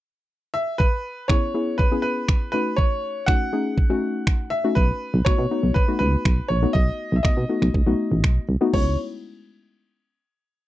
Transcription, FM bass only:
4.77 4.92 B1 loud
5.14 5.22 B1 loud
5.26 5.31 B2 soft
5.38 5.46 B2 loud
5.63 5.71 B1 medium
6.00 6.16 C#2 medium
6.25 6.41 B1 medium
6.50 6.66 A#1 medium
6.75 6.91 B1 loud
7.12 7.20 B1 loud
7.25 7.30 B2 soft
7.37 7.45 B2 medium
7.62 7.70 B1 medium
7.74 7.82 C#2 medium
7.87 7.94 B1 medium
8.12 8.25 A1 medium
8.24 8.39 B1 medium
8.49 8.56 C2 medium
8.74 8.97 C#2 medium

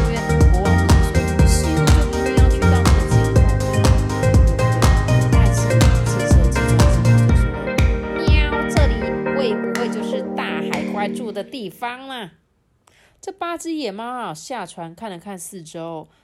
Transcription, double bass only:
0.29 0.45 D#2 medium
0.65 0.82 F2 loud
0.90 1.06 D#2 loud
1.14 1.31 E2 loud
1.39 1.55 D#2 loud
1.77 1.84 D#3 loud
1.88 2.05 D#2 loud
2.62 2.78 F2 medium
2.86 3.03 D#2 medium
3.11 3.28 A1 loud
3.36 3.52 G#1 loud
3.73 3.81 G#2 medium
3.85 4.01 G#2 loud
4.23 4.39 G#1 medium
4.59 4.75 A#1 medium
4.83 5.00 G#1 loud
5.08 5.24 B1 loud
5.33 5.49 A#1 loud
5.70 5.78 A#2 loud
5.82 5.98 A#1 medium
6.31 6.47 C2 loud
6.56 6.65 A#1 soft
6.68 6.76 A#1 medium
6.80 6.90 A#1 soft
6.93 7.01 A#1 loud
7.05 7.21 A#2 loud

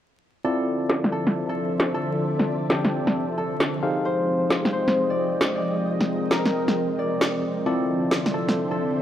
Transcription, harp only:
0.44 1.12 A4 medium
1.12 1.49 A4 medium
1.49 1.94 A4 medium
1.94 3.37 A4 medium
2.70 5.05 G4 medium
3.38 5.57 A4 medium
4.05 4.72 C5 medium
4.73 6.71 C5 medium
5.10 5.55 D5 medium
5.55 6.98 D5 medium
6.31 7.72 A#4 medium
6.99 8.83 D5 medium
7.66 8.33 A4 medium
8.34 8.71 A4 medium
8.71 9.02 A4 medium

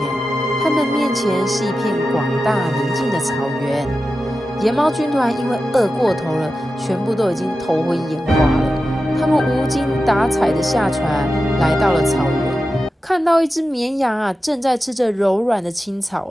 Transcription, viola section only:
0.00 3.80 A#3 medium
0.00 3.83 G#4 medium
3.85 8.05 A#3 soft
3.85 8.05 G#4 soft
8.29 12.69 D#3 medium
8.29 12.69 D#4 medium
12.73 12.89 D#3 medium
12.73 12.89 D#4 medium

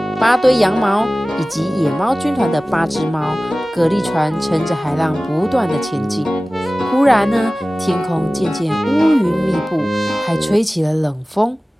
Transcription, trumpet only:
0.00 0.15 F#4 medium
0.16 0.98 F#4 medium
0.96 1.26 G#4 medium
1.25 1.54 A#4 medium
1.52 2.07 C#5 medium
2.08 2.37 F#4 medium
2.38 2.90 F#4 medium
3.21 3.53 G#4 loud
3.52 3.77 A#4 medium
3.77 4.32 B4 medium
4.31 4.60 G#4 medium
4.60 4.86 G#4 medium
4.84 5.16 D#4 medium
5.15 5.42 F4 medium
5.40 6.26 F#4 medium
6.51 6.67 A4 medium
6.66 7.08 B4 loud
7.07 7.64 C#5 medium
7.63 8.46 F#4 medium
8.69 8.85 G#4 loud
8.84 9.23 A#4 loud
9.24 9.75 C5 medium
9.78 10.56 C5 loud

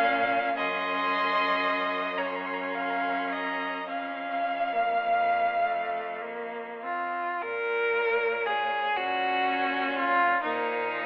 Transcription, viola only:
0.00 0.53 C#4 medium
0.56 2.14 C#4 medium
2.17 3.84 C#4 medium
3.88 4.75 C#4 medium
4.73 5.59 A#3 medium
5.59 6.23 A3 medium
6.22 6.85 A#3 medium
6.84 7.42 C4 medium
8.97 10.41 C#4 medium
10.45 10.92 A#3 medium
10.93 11.06 F3 medium

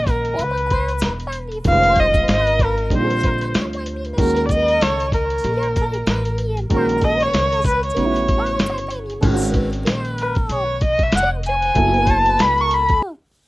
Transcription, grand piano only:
0.00 1.61 D#3 medium
0.00 1.61 G#3 medium
0.00 1.62 C#4 medium
0.00 1.62 F#4 medium
1.65 2.89 D#3 medium
1.65 1.73 G3 soft
1.65 2.90 C#4 medium
1.65 2.90 F4 medium
1.72 2.92 G#3 medium
2.90 4.15 D3 medium
2.90 4.15 G3 medium
2.90 4.15 C4 medium
2.90 3.00 D#4 medium
2.99 4.19 F4 medium
4.17 6.66 D#3 medium
4.17 6.66 G#3 medium
4.17 6.67 C#4 medium
4.17 6.67 F#4 medium
6.70 7.94 D#3 medium
6.70 7.94 G#3 medium
6.70 7.95 C#4 medium
6.70 7.95 F#4 medium
7.96 9.20 C#3 medium
7.96 9.20 F#3 medium
7.96 9.21 B3 medium
7.96 8.05 D#4 soft
8.05 9.25 E4 medium
9.21 11.71 D#3 medium
9.21 11.71 G#3 medium
9.21 11.72 C#4 medium
9.21 9.31 F4 medium
9.30 11.75 F#4 medium
11.75 12.99 F#3 medium
11.75 12.99 B3 medium
11.75 13.00 E4 medium
11.75 13.00 A4 medium

